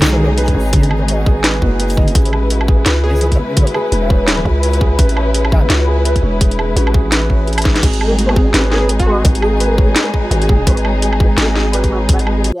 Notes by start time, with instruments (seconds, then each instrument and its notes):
Already playing: felt piano G#3 F#4 G#4 B4 C#5, string section G#3 D#4 G#4
0.02 808-style bass B1, felt piano F#4, snare, closed hi-hat
0.20 felt piano G#4
0.38 felt piano B4, closed hi-hat
0.48 kick, closed hi-hat
0.55 808-style bass G#1, felt piano C#5
0.73 felt piano G#4, kick, closed hi-hat
0.83 closed hi-hat
0.91 felt piano G#3, low woodblock
1.08 felt piano F#4, closed hi-hat
1.26 felt piano G#4, kick
1.44 felt piano B4, snare, closed hi-hat
1.62 808-style bass F#1, felt piano F#4, kick
1.80 felt piano B4, closed hi-hat
1.90 closed hi-hat
1.97 felt piano D#5, kick
2.08 closed hi-hat
2.15 808-style bass A1, string section E4 B4, felt piano G#4, kick, closed hi-hat
2.25 closed hi-hat
2.33 felt piano G#3, low woodblock
2.50 felt piano F#4, closed hi-hat
2.61 low woodblock
2.68 felt piano G#4, kick
2.86 808-style bass C#2, felt piano B4, snare, closed hi-hat
3.04 digital synth lead G#4, felt piano C#5
3.21 felt piano G#4, closed hi-hat
3.32 kick, closed hi-hat
3.39 felt piano G#3
3.57 felt piano F#4, kick, closed hi-hat
3.67 closed hi-hat
3.74 felt piano G#4, low woodblock
3.92 808-style bass E1, felt piano B4, closed hi-hat
4.10 felt piano C#5, kick
4.28 felt piano G#4, snare, closed hi-hat
4.45 808-style bass C#2, felt piano G#3, kick
4.63 felt piano F#4, closed hi-hat
4.73 closed hi-hat
4.81 felt piano G#4, kick
4.98 808-style bass A1, felt piano B4, kick, closed hi-hat
5.09 closed hi-hat
5.16 felt piano C#5, low woodblock
5.34 felt piano G#4, closed hi-hat
5.45 low woodblock
5.52 felt piano G#3, kick
5.70 808-style bass C#2, felt piano F#4, snare, closed hi-hat
5.88 felt piano G#4
6.05 felt piano B4, closed hi-hat
6.16 kick, closed hi-hat
6.23 808-style bass E1, felt piano C#5
6.41 felt piano G#4, kick, closed hi-hat
6.51 closed hi-hat
6.59 felt piano G#3, low woodblock
6.76 808-style bass A1, felt piano F#4, closed hi-hat
6.87 low woodblock
6.94 felt piano G#4, kick
7.12 felt piano B4, snare, closed hi-hat
7.30 felt piano C#5, kick
7.47 felt piano G#4, closed hi-hat
7.53 closed hi-hat
7.58 closed hi-hat, low woodblock
7.62 felt piano G#3, kick, snare, closed hi-hat
7.76 snare, closed hi-hat
7.83 808-style bass G#1, string section G#3 D#4 G#4, felt piano G#4, kick, closed hi-hat, crash
7.94 closed hi-hat
8.01 felt piano G#3, low woodblock
8.19 felt piano F#4, closed hi-hat
8.29 low woodblock
8.36 felt piano G#4, kick
8.54 808-style bass G#1, felt piano B4, snare, closed hi-hat
8.71 digital synth lead G#4, felt piano C#5, snare
8.89 felt piano G#4, closed hi-hat
8.99 digital synth lead F#4, kick, closed hi-hat
9.07 felt piano G#3
9.25 808-style bass G#1, felt piano F#4, kick, closed hi-hat
9.35 closed hi-hat
9.42 felt piano G#4, low woodblock
9.60 felt piano B4, closed hi-hat
9.78 felt piano C#5, kick
9.96 felt piano G#4, snare, closed hi-hat
10.14 felt piano G#3, kick
10.31 808-style bass G#1, felt piano F#4, closed hi-hat
10.42 closed hi-hat
10.49 felt piano G#4, kick
10.67 808-style bass G#1, felt piano B4, kick, closed hi-hat
10.77 closed hi-hat
10.84 felt piano C#5, low woodblock
11.02 felt piano G#4, closed hi-hat
11.13 low woodblock
11.20 felt piano G#3, kick
11.38 808-style bass G#1, felt piano F#4, snare, closed hi-hat
11.56 felt piano G#4, snare
11.73 felt piano B4, closed hi-hat
11.84 kick, closed hi-hat
11.91 felt piano C#5
12.09 808-style bass G#1, felt piano G#4, kick, closed hi-hat
12.19 closed hi-hat
12.27 felt piano G#3, low woodblock
12.44 felt piano F#4, closed hi-hat